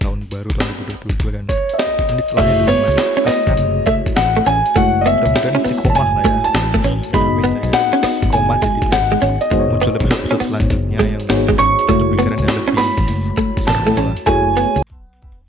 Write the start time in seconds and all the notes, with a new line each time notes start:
0.01 kick, closed hi-hat
0.31 closed hi-hat
0.50 kick, closed hi-hat
0.60 snare, closed hi-hat
0.90 closed hi-hat
1.09 kick, closed hi-hat
1.20 kick, closed hi-hat
1.49 C#5, kick, closed hi-hat
1.69 closed hi-hat
1.74 E5
1.79 D#5, snare, closed hi-hat
1.99 kick
2.09 closed hi-hat
2.28 closed hi-hat
2.37 F#1 A3 E4 F#4 G#4 C#5 E5, kick, closed hi-hat, crash, tambourine
2.67 B3 C#5, closed hi-hat, tambourine
2.88 C#2, muted clean electric guitar stroke, closed hi-hat
2.98 muted clean electric guitar stroke, snare, closed hi-hat, tambourine
3.17 C#4
3.26 B3 D#5, muted fingered electric bass stroke, snare, open hi-hat
3.47 A1, kick, closed hi-hat
3.57 F#1, closed hi-hat, tambourine
3.86 A3 E5, kick, closed hi-hat, tambourine
4.06 kick, closed hi-hat
4.16 A1 F#5, muted clean electric guitar stroke, snare, closed hi-hat, tambourine
4.37 A3
4.46 A1 C#4 G#5, closed hi-hat, tambourine
4.66 closed hi-hat
4.75 F#1 G#3 A3 E4 F#4 C#5 F#5, kick, closed hi-hat, tambourine
5.01 D#5
5.06 B3 E5, closed hi-hat, tambourine
5.25 C#2, muted clean electric guitar stroke, closed hi-hat
5.35 muted clean electric guitar stroke, snare, closed hi-hat, tambourine
5.55 C#4
5.65 B3, muted fingered electric bass stroke, open hi-hat
5.85 A1, kick, closed hi-hat
5.90 A5
5.95 F#1 G#5, closed hi-hat, tambourine
6.24 A3, kick, closed hi-hat, tambourine
6.44 A5, closed hi-hat
6.54 A1, muted clean electric guitar stroke, snare, closed hi-hat, tambourine
6.74 A3, kick
6.84 A1 C#4, closed hi-hat, tambourine
7.03 closed hi-hat
7.13 F#1 G#3 B3 D#4 F#4 G#4 D#5 B5, kick, closed hi-hat, tambourine
7.44 B3, closed hi-hat, tambourine
7.63 B1, muted clean electric guitar stroke, closed hi-hat
7.73 F#5, muted clean electric guitar stroke, snare, closed hi-hat, tambourine
7.93 C#4
8.03 B3, muted fingered electric bass stroke, snare, open hi-hat
8.22 G#1, kick, closed hi-hat
8.32 F#1 G#5, closed hi-hat, tambourine
8.62 G#3, kick, closed hi-hat, tambourine
8.82 kick, closed hi-hat
8.92 G#1 F#5, muted clean electric guitar stroke, snare, closed hi-hat, tambourine
9.12 G#3
9.22 G#1 C#4, closed hi-hat, tambourine
9.41 D#5, closed hi-hat
9.51 F#1 G#3 B3 D#4 F#4 G#4 C5, kick, closed hi-hat, tambourine
9.60 C#5
9.81 B3, closed hi-hat, tambourine
10.00 B1, muted clean electric guitar stroke, kick, closed hi-hat
10.10 muted clean electric guitar stroke, snare, closed hi-hat, tambourine
10.31 C#4
10.40 B3, muted fingered electric bass stroke, open hi-hat
10.60 G#1, kick, closed hi-hat
10.70 F#1, kick, closed hi-hat, tambourine
10.99 G#3, kick, closed hi-hat, tambourine
11.20 closed hi-hat
11.29 G#1 B3 D#4 F#4 G#4 C#5, muted clean electric guitar stroke, snare, closed hi-hat, tambourine
11.48 G#3, kick
11.58 G#1 C#4 C#6, closed hi-hat, tambourine
11.79 closed hi-hat
11.89 F#1 G#3 A3 E4 F#4 C#5, kick, closed hi-hat, tambourine
12.19 B3, closed hi-hat, tambourine
12.38 C#2, muted clean electric guitar stroke, closed hi-hat
12.48 muted clean electric guitar stroke, snare, closed hi-hat, tambourine
12.68 C#4
12.77 B3 B5, muted fingered electric bass stroke, snare, open hi-hat
12.98 A1, kick, closed hi-hat
13.08 F#1, closed hi-hat, tambourine
13.37 A3, kick, closed hi-hat, tambourine
13.57 kick, closed hi-hat
13.67 A1 A5, muted clean electric guitar stroke, snare, closed hi-hat, tambourine
13.87 A3
13.97 A1 C#4, closed hi-hat, tambourine
14.17 closed hi-hat
14.26 F#1 A3 E4 F#4 G#4 C#5 G#5, kick, closed hi-hat, tambourine
14.57 B3, closed hi-hat, tambourine
14.76 C#2, muted clean electric guitar stroke, closed hi-hat